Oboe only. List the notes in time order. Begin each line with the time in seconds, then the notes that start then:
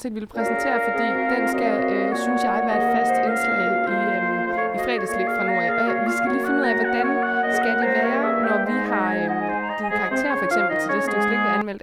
0.34 A#4
1.53 D#5
2.12 C#5
2.69 D#5
3.28 F5
3.87 C5
4.47 C5
4.58 C#5
4.78 D#5
4.98 C#5
5.07 C#5
5.27 F5
5.48 A#5
5.68 F5
5.87 C#5
6.07 F5
6.26 C#5
6.45 F#5
6.64 A#5
6.84 F#5
7.03 C#5
7.23 F#5
7.43 D#5
7.62 F#5
7.82 A#5
8.03 C#5
8.23 E5
8.44 G5
8.66 C5
8.86 D#5
9.07 G#5
9.28 D#5
9.49 C5
9.70 D#5
9.90 G#4
10.11 C5
10.31 C#5
10.51 F5
10.69 D#5
10.89 C#5
11.07 G#4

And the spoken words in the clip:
set ville præsentere, fordi den skal, øh, synes jeg, være et fast indslag i, øh, i fredagslik fra nu af. Og ja, vi skal lige finde ud af, hvordan skal det være, når vi har øh, givet karakter for eksempel til det stykke slik, vi anmeldt,